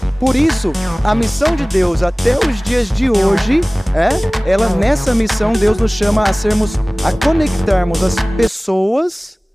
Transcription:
0.02 0.09 F#2 medium
0.02 kick loud
0.26 0.44 F#1 medium
0.26 0.33 F#2 medium
0.26 open hi-hat loud
0.39 0.45 F#2 loud
0.50 0.57 A3 medium
0.50 kick loud
0.50 clap loud
0.74 0.92 F#1 loud
0.74 0.89 F#3 loud
0.74 open hi-hat medium
0.87 0.97 E3 loud
0.98 1.05 A2 medium
0.98 kick loud
1.11 1.21 C#3 medium
1.22 1.40 F#1 medium
1.22 1.29 F#2 medium
1.22 open hi-hat medium
1.46 1.53 A3 loud
1.46 kick loud
1.46 clap loud
1.59 1.65 E3 loud
1.70 1.88 F#1 medium
1.70 open hi-hat medium
1.83 1.87 F#2 medium
1.94 2.01 A2 medium
1.94 kick loud
2.18 2.36 F#1 medium
2.18 2.33 F#2 medium
2.18 open hi-hat loud
2.31 2.35 B2 medium
2.42 2.49 A3 loud
2.42 kick loud
2.42 clap loud
2.66 2.84 F#1 medium
2.66 2.71 F#2 medium
2.66 open hi-hat medium
2.90 2.97 A2 medium
2.90 kick loud
3.03 3.07 F#2 loud
3.14 3.32 F#1 medium
3.14 3.29 F#3 medium
3.14 open hi-hat loud
3.27 3.40 E3 loud
3.38 3.45 A3 medium
3.38 kick loud
3.38 clap loud
3.51 3.55 F#3 medium
3.51 kick medium
3.62 3.80 F#1 medium
3.62 3.67 F#2 medium
3.62 open hi-hat medium
3.75 3.81 F#2 medium
3.86 3.93 F#2 medium
3.86 8.47 F#3 medium
3.86 8.47 E4 medium
3.86 8.47 A4 medium
3.86 kick loud
3.86 closed hi-hat medium
4.10 4.28 F#1 medium
4.10 4.17 F#2 medium
4.10 4.19 A4 medium
4.10 open hi-hat loud
4.23 4.29 F#2 loud
4.23 4.30 A4 medium
4.23 closed hi-hat soft
4.34 4.41 A3 loud
4.34 kick loud
4.34 clap loud
4.34 closed hi-hat medium
4.58 4.76 F#1 loud
4.58 4.73 F#3 medium
4.58 open hi-hat medium
4.71 4.81 E3 loud
4.71 closed hi-hat medium
4.82 4.89 A2 medium
4.82 kick loud
4.82 closed hi-hat medium
4.95 5.04 C#3 medium
5.06 5.24 F#1 medium
5.06 5.13 F#2 medium
5.06 open hi-hat loud
5.19 closed hi-hat soft
5.30 5.37 A3 medium
5.30 kick loud
5.30 clap loud
5.30 closed hi-hat medium
5.43 5.49 E3 loud
5.54 5.72 F#1 medium
5.54 5.63 F#4 medium
5.54 open hi-hat medium
5.67 5.71 F#2 medium
5.67 5.74 F#4 medium
5.67 closed hi-hat soft
5.78 5.85 A2 medium
5.78 kick loud
5.78 closed hi-hat medium
6.02 6.20 F#1 loud
6.02 6.17 F#2 medium
6.02 open hi-hat loud
6.15 6.19 B2 medium
6.15 closed hi-hat soft
6.26 6.33 A3 loud
6.26 kick loud
6.26 clap loud
6.26 closed hi-hat medium
6.50 6.68 F#1 loud
6.50 6.55 F#2 medium
6.50 open hi-hat medium
6.63 closed hi-hat medium
6.74 6.81 A2 medium
6.74 kick loud
6.74 closed hi-hat medium
6.87 6.91 F#2 loud
6.98 7.16 F#1 medium
6.98 7.13 F#2 medium
6.98 open hi-hat loud
7.11 7.15 B2 medium
7.11 closed hi-hat soft
7.22 7.29 A3 medium
7.22 kick loud
7.22 clap loud
7.22 closed hi-hat medium
7.35 7.41 F#2 loud
7.46 7.64 F#1 loud
7.46 7.57 F#2 medium
7.46 open hi-hat medium
7.59 7.65 F#2 loud
7.59 closed hi-hat medium
7.70 7.77 F#2 medium
7.70 kick loud
7.70 closed hi-hat medium
7.94 8.12 F#1 medium
7.94 8.01 F#2 medium
7.94 open hi-hat loud
8.07 8.13 F#2 loud
8.07 closed hi-hat soft
8.18 8.25 A3 loud
8.18 kick loud
8.18 clap loud
8.18 closed hi-hat medium
8.42 8.47 F#1 loud
8.42 8.47 F#3 loud
8.42 open hi-hat loud

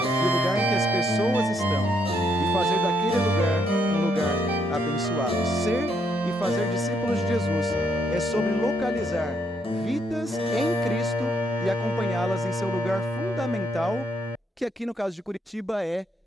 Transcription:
0.01 2.04 C4 soft
0.01 2.05 D#4 soft
0.01 2.06 G4 soft
0.05 0.52 C3 soft
0.05 0.58 C3 medium
0.05 2.10 D#5 medium
0.05 0.56 C6 loud
0.56 1.03 A#2 medium
0.56 1.08 A#2 medium
0.56 1.33 G5 medium
1.08 1.55 A2 soft
1.08 1.58 A2 medium
1.34 1.42 A5 medium
1.59 2.06 G2 soft
1.59 2.10 G2 medium
1.59 1.85 C6 medium
1.87 2.15 A#5 medium
2.06 3.08 C4 soft
2.06 3.09 D#4 soft
2.06 3.10 F4 soft
2.10 2.58 F2 medium
2.10 2.61 F2 medium
2.10 2.64 F4 medium
2.10 3.14 A5 medium
2.61 3.10 F3 soft
2.61 3.13 F3 medium
2.61 3.16 A4 medium
3.09 4.15 A#3 soft
3.09 4.16 D4 soft
3.09 4.17 A#4 soft
3.14 3.63 G2 soft
3.14 3.66 G2 medium
3.14 4.22 A#4 medium
3.14 3.42 D5 medium
3.41 3.67 C5 medium
3.67 4.16 G3 medium
3.67 4.23 G3 medium
3.67 3.95 D#5 medium
3.94 4.21 D5 medium
4.16 5.26 A#3 soft
4.16 5.27 D4 soft
4.16 5.27 F4 soft
4.21 4.71 F2 soft
4.21 4.76 F2 medium
4.21 5.33 G4 medium
4.21 4.48 D#5 medium
4.48 4.56 G5 medium
4.75 5.27 A#2 soft
4.75 5.31 A#2 soft
4.75 5.06 F5 medium
5.04 5.31 D#5 medium
5.27 6.41 A3 soft
5.27 6.42 D#4 soft
5.27 6.43 F4 soft
5.31 5.84 F2 soft
5.31 5.88 F2 soft
5.31 5.37 F#4 soft
5.31 5.91 D5 medium
5.36 6.15 F4 soft
5.88 6.43 F3 soft
5.88 6.47 F3 soft
5.88 6.50 C5 medium
6.43 10.26 A#3 soft
6.43 10.27 D4 soft
6.43 10.27 F4 soft
6.47 7.04 A#2 soft
6.47 7.07 A#2 soft
6.47 9.66 A#4 medium
6.47 9.61 D5 soft
7.08 7.66 G2 soft
7.08 7.69 G2 soft
7.70 8.29 D#2 soft
7.70 8.32 D#2 soft
8.33 8.94 D2 soft
8.33 8.97 D2 soft
8.98 9.61 F2 soft
8.98 9.64 F2 soft
9.65 10.28 A2 soft
9.65 10.31 A2 soft
10.32 14.36 A#2 medium
10.32 14.36 A#2 soft
10.32 14.36 A#4 medium
10.32 14.36 D5 medium
10.39 14.36 A#3 soft
10.46 14.36 D4 soft
10.53 14.36 F4 soft
10.60 14.36 D5 soft

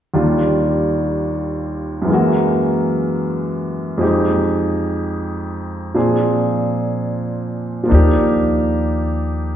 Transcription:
0.14 2.08 D#2 soft
0.14 2.09 D#3 soft
0.14 2.09 G3 soft
0.14 2.09 D4 soft
0.14 2.09 F4 soft
2.02 3.99 F#2 soft
2.02 4.00 E3 soft
2.07 3.98 G#3 soft
2.07 4.03 A#3 soft
2.13 4.04 F#4 soft
3.98 5.93 F2 soft
3.98 5.93 F3 soft
3.98 5.94 G#3 soft
3.98 5.95 D#4 soft
4.02 5.95 G4 soft
5.94 7.89 A#2 soft
5.94 7.82 F3 soft
5.94 7.89 C4 soft
5.94 7.87 D4 soft
5.94 7.90 G#4 soft
7.84 9.56 F3 soft
7.84 9.56 A#3 soft
7.89 9.56 D#2 medium
7.89 9.56 D4 soft
7.89 9.56 D#4 soft
7.94 9.56 G4 soft

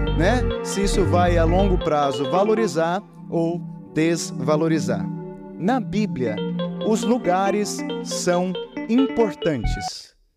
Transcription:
0.00 2.68 F3 medium
0.00 2.68 A#3 medium
0.00 2.68 C4 medium
0.00 0.34 D4 medium
0.00 2.68 G4 medium
0.00 2.24 A#4 loud
0.00 8.77 A5 medium
0.07 0.37 G1 medium
0.07 0.17 A#4 medium
0.29 0.33 C5 medium
0.40 0.49 F1 loud
0.51 0.55 C5 medium
0.72 0.79 A#4 medium
0.83 1.01 D1 loud
0.94 1.01 D4 medium
1.05 1.23 G2 loud
1.16 1.23 F4 medium
1.27 1.57 G1 loud
1.48 1.59 D4 medium
1.59 1.78 G1 loud
1.59 1.70 A#4 medium
1.81 1.85 C5 medium
2.03 2.13 C5 medium
2.14 2.20 A4 medium
2.24 2.35 C5 medium
2.35 2.42 G4 loud
2.46 2.50 F4 medium
2.57 2.64 F4 loud
2.68 5.94 E3 medium
3.04 5.94 G3 medium
3.04 6.71 D4 medium
3.64 5.94 F#4 medium
5.94 8.77 F3 medium
6.27 6.37 D4 medium
6.34 8.77 A#3 medium
6.34 8.77 G4 medium
6.34 6.48 A#4 medium
6.59 6.63 C5 medium
6.79 8.77 C4 medium
6.79 6.85 C5 medium
7.03 7.10 A#4 medium
7.24 7.31 D4 medium
7.46 7.53 F4 medium
7.79 7.89 D4 medium
7.90 8.00 A#4 medium
8.11 8.15 C5 medium
8.33 8.37 C5 medium
8.55 8.62 A#4 medium
8.77 8.83 D4 medium
8.98 9.05 A4 loud
9.09 9.19 D4 medium
9.20 9.30 D4 medium
9.42 9.46 A4 medium
9.64 9.73 E1 loud
9.64 9.88 E3 medium
9.64 9.88 F#5 loud

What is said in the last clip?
né, se isso vai a longo prazo valorizar ou desvalorizar. Na Bíblia, os lugares são importantes.